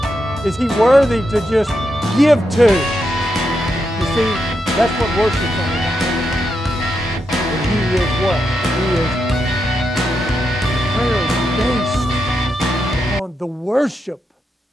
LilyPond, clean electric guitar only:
\new Staff \with { instrumentName = "Clean electric guitar" } { \time 4/4 \key b \minor \tempo 4 = 91 <d a d'>8 <d a>8 <d a d'>8 <d a>8 <d a>8 <d a d'>8 <d a>8 <d a>8 | r1 | r1 | r1 |
r1 | }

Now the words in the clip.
Is He worthy to just give to? You see, that's what worship's all about. And He is what? He is, it, prayer is based upon the worship